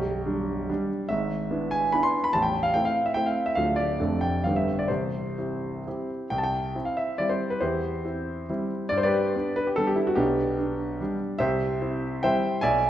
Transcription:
Already playing: B0 B1 G4
0.25 G3 D4
0.69 G3 D4
1.09 G#1 G#2 E5
1.51 B3 D4 E4
1.71 G#5
1.92 B3 D4 E4 B5
2.03 C6
2.24 B5
2.33 A0 A1 A5
2.42 G5
2.63 F5
2.74 A3 C4 E4 G5
2.85 F5
3.06 E5
3.14 A3 C4 E4 G5
3.26 F5
3.46 E5
3.55 D1 D2 A3 D4 F4 F5
3.76 D5
4.00 F1 F2 A3 D4 A4
4.21 G5
4.44 G1 G2 B3 D4 G4 F5
4.56 E5
4.79 D5
4.88 C1 C2 C5
5.38 C4 E4 G4
5.87 C4 E4 G4
6.30 C2 G5
6.38 A5
6.44 G5
6.75 C4 E4
6.85 F5
6.97 E5
7.18 G3 C4 E4 D5
7.29 C5
7.50 B4
7.61 E2 E4 G4 C5
8.05 C4 E4
8.49 G3 C4 E4
8.89 G2 D5
8.98 C5
9.03 G4 B4 D5
9.35 B3 D4
9.56 B4
9.67 G4
9.76 G3 B3 D4 A4
9.87 G4
9.96 E4
10.07 F#4
10.15 B1 B3 D4 G4
10.58 D4
11.01 G3 D4
11.39 C2 G4 C5 E5
11.81 C4 E4
12.23 G3 C4 E4 C5 E5 G5
12.61 B1 D5 E5 G#5

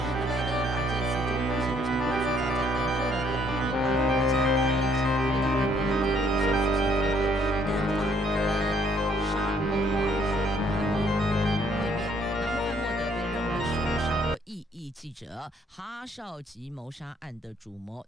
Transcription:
Already playing: B1 B2
0.01 D4
0.14 G4
0.26 D5
0.38 G5
0.51 D5
0.63 G5
0.76 D5
0.88 G5
1.00 D5
1.13 G5
1.25 G4
1.37 B3
1.50 D4
1.62 B3
1.74 B1 B2
1.87 B3
1.99 D4
2.11 G4
2.24 D5
2.37 F5
2.49 D5
2.62 G5
2.74 D5
2.87 G5
2.99 D5
3.11 F5
3.24 G4
3.35 B3
3.47 D4
3.60 B3
3.72 C2 C3
3.84 G3
3.96 D#4
4.08 G4
4.20 C5
4.33 D#5
4.45 C5
4.56 G5
4.68 D#5
4.81 G5
4.93 D#5
5.05 C5
5.17 G4
5.29 G3
5.42 D#4
5.54 G3
5.66 G1 G2
5.78 G3
5.90 D#4
6.02 G4
6.15 A#4
6.27 D#5
6.40 A#4
6.53 G5
6.65 D#5
6.77 G5
6.89 D#5
7.01 A#4
7.14 G4
7.26 G3
7.38 D#4
7.51 G3
7.63 G#1 G#2
7.75 D#3
7.88 D#4
8.00 G4
8.12 C5
8.24 D#5
8.36 C5
8.47 G5
8.60 D#5
8.72 G5
8.84 D#5
8.97 C5
9.09 G4
9.21 D#3
9.34 D#4
9.46 D#3
9.58 G1 G2
9.71 G3
9.82 D#4
9.95 G4
10.07 A#4
10.19 D#5
10.32 A#4
10.44 G5
10.56 G#1 G#2
10.69 D#3
10.82 D#4
10.94 G4
11.07 C5
11.19 D#5
11.32 C5
11.45 G5
11.57 A#1 A#2
11.70 F3
11.83 A#3
11.97 F4
12.08 A#4
12.21 D5
12.34 A#4
12.46 F5
12.58 A#4
12.72 F5
12.84 A#4
12.97 D5
13.09 F4
13.22 F3
13.34 A#3
13.47 F3
13.60 D#1 D#2 A#5
13.72 D#5
13.85 A#3 A#4
13.98 G5
14.10 D#5
14.22 A#4

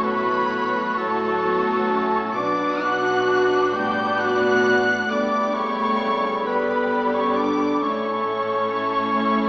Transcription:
Already playing: A1 A2 F#3 A3 F#4 A4 C#5 C#6
0.03 B3 B4 B5
0.96 F#3 A3 F#4 A4 A5
1.45 B3
1.91 C#4
2.35 B1 B2 F#3 D4 F#4 B4 D5 D6
2.80 F#4 F#5 F#6
3.74 A1 A2 G3 B3 D5 G5 G6
4.18 F#4 F#5 F#6
5.10 G1 G2 A3 B3 D4 G4 A4 D5 B5 D6
5.54 C#3 C#5 C#6
6.45 G3 B3 G4 B4 D5 B5
7.13 C#4 C#5 C#6
7.35 D4 D5 D6
7.80 A1 A2 A3 C#4 E4 A4 C#5 C#6

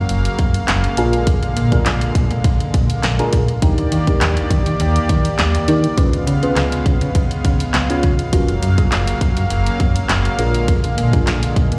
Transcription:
Already playing: C#3 F#3 A#3 F5
0.09 F#1, closed hi-hat
0.25 closed hi-hat
0.39 F#2, kick, closed hi-hat
0.54 closed hi-hat
0.68 F#1, snare, clap, closed hi-hat
0.84 closed hi-hat
0.97 A#1 D3 G#3 D4 F4 G#4 A#4, closed hi-hat
1.13 closed hi-hat
1.27 kick, closed hi-hat
1.43 A#1, closed hi-hat
1.56 A#2, closed hi-hat
1.72 D4 F4 G#4 A#4, kick, closed hi-hat
1.86 A#1, snare, clap, closed hi-hat
2.01 closed hi-hat
2.15 A#2, kick, closed hi-hat
2.31 A#2, closed hi-hat
2.44 A#1, kick, closed hi-hat
2.60 closed hi-hat
2.74 A#2, kick, closed hi-hat
2.90 closed hi-hat
3.03 A#1, snare, clap, closed hi-hat
3.19 D4 F4 G#4 A#4, closed hi-hat
3.33 A#2, kick, closed hi-hat
3.48 closed hi-hat
3.62 D#2 D#3 A#3 D4 D#4 G4 A#4 D5, kick, closed hi-hat
3.78 D#2, closed hi-hat
3.92 D#3, closed hi-hat
4.07 D4 D#4 G4 A#4, kick, closed hi-hat
4.21 D#2, snare, clap, closed hi-hat
4.37 closed hi-hat
4.50 D#3, kick, closed hi-hat
4.66 D#3, closed hi-hat
4.80 D#2, closed hi-hat
4.96 closed hi-hat
5.09 D#3, kick, closed hi-hat
5.25 closed hi-hat
5.39 D#2, snare, clap, closed hi-hat
5.55 closed hi-hat
5.68 D#3 D4 D#4 G4 A#4, closed hi-hat
5.84 closed hi-hat
5.97 C#2 C#3 G#3 B3 C#4 F4 G#4 B4 F5, kick, closed hi-hat
6.13 C#2, closed hi-hat
6.27 C#3, closed hi-hat
6.42 C#4 F4 G#4 B4, closed hi-hat
6.56 C#2, snare, clap, closed hi-hat
6.72 closed hi-hat
6.86 C#3, kick, closed hi-hat
7.01 C#3, closed hi-hat
7.15 C#2, kick, closed hi-hat
7.31 closed hi-hat
7.45 C#3, kick, closed hi-hat
7.60 closed hi-hat
7.74 C#2, snare, clap, closed hi-hat
7.89 C#4 F4 G#4 C#5, closed hi-hat
8.03 C#3, kick, closed hi-hat
8.19 closed hi-hat
8.33 F#1 F#3 A#3 C#4 F4 F#4 A#4, kick, closed hi-hat
8.48 F#1, closed hi-hat
8.62 F#2, closed hi-hat
8.78 C#4 F4 F#4 G#4, kick, closed hi-hat
8.92 F#1, snare, clap, closed hi-hat
9.07 closed hi-hat
9.21 F#2, kick, closed hi-hat
9.37 F#2, closed hi-hat
9.50 F#1, closed hi-hat
9.66 closed hi-hat
9.80 F#2, kick, closed hi-hat
9.96 closed hi-hat
10.09 F#1, snare, clap, closed hi-hat
10.25 closed hi-hat
10.38 A#1 D3 G#3 D4 F4 G#4 A#4, closed hi-hat
10.54 closed hi-hat
10.68 kick, closed hi-hat
10.84 A#1, closed hi-hat
10.98 A#2, closed hi-hat
11.13 D4 F4 G#4 A#4, kick, closed hi-hat
11.27 A#1, snare, clap, closed hi-hat
11.43 closed hi-hat
11.56 A#2, kick, closed hi-hat
11.72 A#2, closed hi-hat

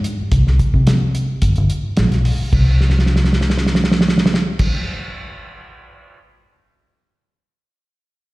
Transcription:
0.04 closed hi-hat
0.21 muted fingered electric bass stroke
0.32 C2, kick, closed hi-hat
0.47 C2, snare
0.59 kick, closed hi-hat
0.74 C3, kick
0.87 snare, closed hi-hat
1.15 closed hi-hat
1.42 G1, kick, closed hi-hat
1.56 G1, closed hi-hat
1.70 closed hi-hat
1.86 muted fingered electric bass stroke
1.97 B1, snare, closed hi-hat
2.12 snare, closed hi-hat
2.25 open hi-hat
2.41 muted fingered electric bass stroke
2.53 C2, kick, crash
2.81 snare
2.90 snare
2.99 snare
3.06 snare
3.16 snare
3.24 snare
3.33 snare
3.41 snare
3.50 snare
3.58 snare
3.66 snare
3.75 snare
3.84 snare
3.92 snare
4.01 snare
4.09 snare
4.18 snare
4.26 snare
4.34 snare
4.59 kick, crash

